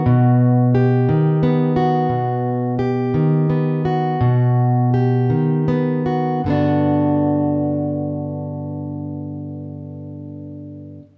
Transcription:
\new Staff \with { instrumentName = "Steel-string acoustic guitar" } { \time 6/8 \key g \major \tempo 4. = 53 << { r4 g'4 b8 fis'8 | r4 g'4 b8 fis'8 | r4 g'4 b8 fis'8 | <d b d' fis'>2.~ |
<d b d' fis'>2. | } \\ { b,4. dis4. | b,4. dis4. | b,4. dis4. | g,2.~ |
g,2. | } >> }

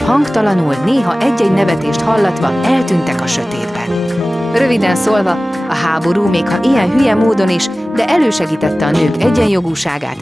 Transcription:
<<
  \new Staff \with { instrumentName = "Tine electric piano" } { \time 4/4 \key ees \major \tempo 4 = 101 <ees ees' g' d''>4~ <ees ees' g' d''>16 r4 r16 <ees ees' g' d''>4 r8 | <f f' g' aes' ees''>4~ <f f' g' aes' ees''>16 r4 r16 <f f' aes' c''>8 <e e' gis' dis''>4 | <g d' f' a' bes'>4~ <g d' f' a' bes'>16 r4 r16 <g d' f' bes' c''>4 r8 | <aes ees' f' c''>4~ <aes ees' f' c''>16 r4 r16 <aes ees' f' c''>8 <e b dis' gis'>4 | }
  \new Staff \with { instrumentName = "Flugelhorn" } { \time 4/4 \key ees \major d'16 c'8 bes16 c'8 bes4. bes4 | c'8. c'8. bes16 aes8. r8 bes4 | c'8. c'8. bes16 bes4.~ bes16 d'8~ | d'16 c'8. ees'2 r8 d'8 | }
  \new DrumStaff \with { instrumentName = "Drums" } \drummode { \time 4/4 r4 r4 r4 r4 | r4 r4 r4 r4 | r4 r4 r4 r4 | r4 r4 r4 sn16 tommh16 toml16 tomfh16 | }
>>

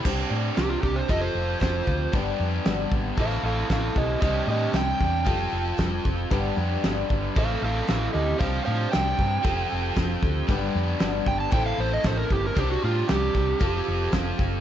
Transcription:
<<
  \new Staff \with { instrumentName = "Electric slide guitar" } { \time 4/4 \key c \major \tempo 4 = 115 r4 g'16 f'16 g'16 c''16 ees''16 c''8. c''4 | r2 <a' f''>8 <a' f''>8 <a' f''>8 <g' ees''>8 | <g' ees''>8 <g' ees''>8 g''2. | r2 <a' f''>8 <a' f''>8 <a' f''>8 <g' ees''>8 |
<c'' f''>8 <c'' f''>8 g''2. | r4. g''16 a''16 g''16 f''16 c''16 ees''16 c''16 bes'16 g'16 bes'16 | g'16 fis'16 f'8 g'2 r4 | }
  \new Staff \with { instrumentName = "Upright piano" } { \time 4/4 \key c \major <d' g' c''>2 <f' g' a'>2 | <d' g' b'>2 <e' a' c''>2 | <d' g' c''>2 <f' g' a'>2 | <d' g' b'>2 <e' a' c''>2 |
<d' g' c''>2 <f' g' a'>2 | <d' g' b'>2 <e' a' c''>2 | <d' g' c''>2 <f' g' a'>2 | }
  \new Staff \with { instrumentName = "Overdriven electric guitar" } { \time 4/4 \key c \major <c g c' d' g'>2 <f c' f' a'>2 | <g, d g b d' g'>2 <a, e c' e' a'>2 | <c g c' d' g'>2 <f c' f' a'>2 | <g, d g b d' g'>2 <a, e c' e' a'>2 |
<c g c' d' g'>2 <f c' f' a'>2 | <g, d g b d' g'>2 <a, e c' e' a'>2 | <c g c' d' g'>2 <f c' f' a'>2 | }
  \new Staff \with { instrumentName = "Twelve-string acoustic guitar" } { \time 4/4 \key c \major <c g c' d' g'>8 <c' d' g'>8 <c g c' d' g'>8 <c' d' g'>8 <a c' f' g'>8 <c' f' g'>8 <f a c' f' g'>8 <c' f' g'>8 | <g, d g b d' g'>8 <g b d' g'>8 <g, d g b d' g'>8 <g b d' g'>8 <a c' e' a'>8 <a c' e' a'>8 <a, e a c' e' a'>8 <a c' e' a'>8 | <c g c' d' g'>8 <c' d' g'>8 <c g c' d' g'>8 <c' d' g'>8 <g c' f' a'>8 <c' f' a'>8 <f g c' f' a'>8 <c' f' a'>8 | <g, d g b d' b'>8 <g b d' b'>8 <g, d g b d' b'>8 <g b d' b'>8 <a c' e' a'>8 <a c' e' a'>8 <a, e a c' e' a'>8 <a c' e' a'>8 |
<c g c' d' c''>8 <c' d' c''>8 <c g c' d' c''>8 <c' d' c''>8 <f c' g' a'>8 <c' g' a'>8 <f c' g' a'>8 <c' g' a'>8 | <g, d g b d' b'>8 <g b d' b'>8 <g, d g b d' b'>8 <g b d' b'>8 <a c' e' a'>8 <a c' e' a'>8 <a, e a c' e' a'>8 <a c' e' a'>8 | <c g c' d' g'>8 <c' d' g'>8 <c g c' d' g'>8 <c' d' g'>8 <a c' f' g'>8 <c' f' g'>8 <f a c' f' g'>8 <c' f' g'>8 | }
  \new Staff \with { instrumentName = "Fingered electric bass" } { \clef bass \time 4/4 \key c \major c,8 a,8 c,8 c,8 f,,8 f,,8 f,,8 d,8 | g,,8 f,8 g,,8 aes,,8 a,,8 a,,8 a,,8 b,,8 | c,8 a,8 c,8 e,8 f,,8 f,,8 f,,8 f,,8 | g,,8 f,8 g,,8 g,,8 a,,8 a,,8 a,,8 d,8 |
c,8 a,8 c,8 g,8 f,,8 f,,8 f,,8 d,8 | g,,8 f,8 g,,8 g,,8 a,,8 a,,8 a,,8 g,,8 | c,8 a,8 c,8 c,8 f,,8 f,,8 f,,8 fis,,8 | }
  \new DrumStaff \with { instrumentName = "Drums" } \drummode { \time 4/4 <cymc bd>4 <hh sn>8 bd8 <hh bd>4 <hh bd sn>8 bd8 | <hh bd>4 <hh sn>8 bd8 <hh bd>16 sn8. <hh bd sn>8 bd8 | <hh bd>4 <hh sn>8 bd8 <hh bd>4 <hh bd sn>8 bd8 | <hh bd>4 <hh sn>8 bd8 <hh bd>4 <hh sn>4 |
<hh bd>4 <hh sn>8 bd8 <hh bd>4 <hh bd sn>8 bd8 | <hh bd>4 <hh sn>8 bd8 <hh bd>4 <hh bd sn>8 bd8 | <hh bd>4 <hh sn>8 bd8 <hh bd>4 <hh bd sn>8 bd8 | }
>>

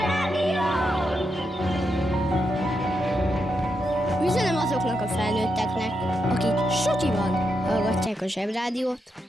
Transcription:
<<
  \new Staff \with { instrumentName = "Grand piano" } { \time 3/4 \key b \minor \tempo 4 = 92 << { r8. b''8 r4. ais''16 | r8 b''8 r2 | r8 ais''8 r2 | r8 b''8 r2 | } \\ { fis''16 d''16 fis8 fis''16 d''16 fis16 b''16 fis''16 cis''16 cis8 | fis''16 d''8 fis''16 d''16 fis,16 b''16 fis''16 b''16 d''16 b''16 fis''16 | fis''16 e''8 fis''16 e''16 fis,16 ais''16 fis''16 ais''16 e''16 ais''16 fis''16 | fis''16 d''8 fis''16 d''16 fis,16 b''16 fis''16 b''16 d''16 b''16 fis''16 | } >> }
  \new Staff \with { instrumentName = "Grand piano" } { \clef bass \time 3/4 \key b \minor \tuplet 3/2 { fis,8 fis8 d'8 } r4 \tuplet 3/2 { fis,8 cis'4 } | \tuplet 3/2 { b,,8 d'4 } r4 \tuplet 3/2 { r8 d'8 fis,8 } | b,,2~ \tuplet 3/2 { b,,4 fis,8 } | \tuplet 3/2 { b,,8 d'4 } r4 \tuplet 3/2 { r8 d'8 fis,8 } | }
>>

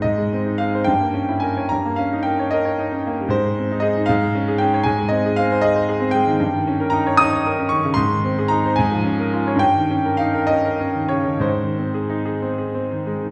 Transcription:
\new Staff \with { instrumentName = "Grand piano" } { \time 6/8 \key aes \major \tempo 4. = 74 << { ees''4 f''8 g''4 aes''8 | bes''8 f''8 g''8 ees''4. | c''4 ees''8 f''4 g''8 | aes''8 ees''8 f''8 ees''4 g''8~ |
g''4 bes''8 ees'''4 des'''8 | c'''4 bes''8 aes''4 r8 | g''4 f''8 ees''4 des''8 | c''2~ c''8 r8 | } \\ { aes,16 aes16 c'16 ees'16 aes'16 c''16 g,16 bes16 des'16 e'16 bes'16 des''16 | g,16 bes16 des'16 ees'16 bes'16 des''16 bes'16 des''16 ees'16 des'16 bes16 g16 | aes,16 aes16 c'16 ees'16 aes'16 ees'16 aes,16 aes16 des'16 aes'16 des'16 des''16 | aes,16 aes16 c'16 aes'16 c'16 c''16 aes'16 c''16 aes'16 c'16 aes16 ees16 |
g,16 ees16 des'16 bes'16 ees'16 des''16 ees'16 des''16 bes'16 des'16 ees16 des16 | aes,16 ees16 c'16 aes'16 ees'16 c''16 aes,16 f16 des'16 bes'16 f'16 des''16 | g,16 ees16 des'16 bes'16 ees'16 bes'16 des'16 bes'16 des'16 ees16 des16 ees16 | aes,16 ees16 c'16 aes'16 ees'16 aes'16 c'16 aes'16 c'16 ees16 aes16 ees16 | } >> }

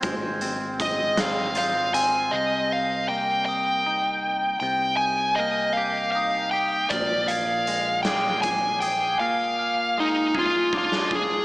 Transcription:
<<
  \new Staff \with { instrumentName = "Glockenspiel" } { \time 6/8 \key c \minor \tempo 4. = 52 g'''8 r8 ees'''8 f'''8 g'''4 | g'''8 bes'''4 ees'''4 r8 | g'''8 g'''8 f'''8 g'''8 ees'''4 | f'''8 aes'''4 d'''4 r8 |
f'''8 f'''8 ees'''8 f'''8 d'''4 | }
  \new Staff \with { instrumentName = "Lead electric guitar" } { \time 6/8 \key c \minor r4 ees''8 f''8 f''8 aes''8 | ees''8 f''8 g''8 g''4. | g''8 aes''8 ees''8 f''8 f''8 g''8 | d''8 f''4 g''8 aes''8 g''8 |
f''4 ees'8 f'8 f'8 aes'8 | }
  \new Staff \with { instrumentName = "Clean electric guitar" } { \time 6/8 \key c \minor <aes c' f'>8 c'8 aes8 c'8 f'8 c'8 | c4 bes4 ees'4 | c4 bes8 g'8 ees'8 g'8 | bes,4 aes8 aes'4 aes'8 |
bes,4 aes8 aes'8 d'8 aes'8 | }
  \new Staff \with { instrumentName = "Fingered electric bass" } { \clef bass \time 6/8 \key c \minor aes,,2. | c,2. | c,2. | bes,,2. |
r2. | }
  \new DrumStaff \with { instrumentName = "Drums" } \drummode { \time 6/8 <hh bd>8 hh8 <hh bd>8 <hh sn>8 hh8 hh8 | r4. r4. | r4. r4. | <hh bd>8 hh8 hh8 <hh sn>8 <hh bd>8 hh8 |
r4. bd8 bd16 sn16 bd8 | }
>>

